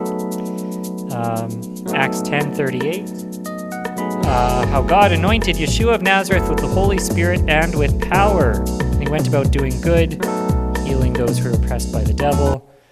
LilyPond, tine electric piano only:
<<
  \new Staff \with { instrumentName = "Tine electric piano" } { \time 4/4 \key fis \dorian \tempo 4 = 115 r1 | r2 r8 dis''8 fis''8 b''8 | r1 | r1 |
r1 | r2. r16 <a fis'>16 <cis' a'>16 <dis' b'>16 | }
  \new Staff \with { instrumentName = "Tine electric piano" } { \time 4/4 \key fis \dorian <fis a b dis' a'>2.~ <fis a b dis' a'>8 <fis a b dis' a'>8~ | <fis a b dis' a'>2.~ <fis a b dis' a'>8 <fis a b dis' gis'>8 | <fis gis a b e' gis'>1 | <fis a b e' a'>2.~ <fis a b e' a'>8 <fis a b dis' gis' a'>8~ |
<fis a b dis' gis' a'>2.~ <fis a b dis' gis' a'>8 <fis a b dis' a'>8~ | <fis a b dis' a'>2.~ <fis a b dis' a'>8 r8 | }
>>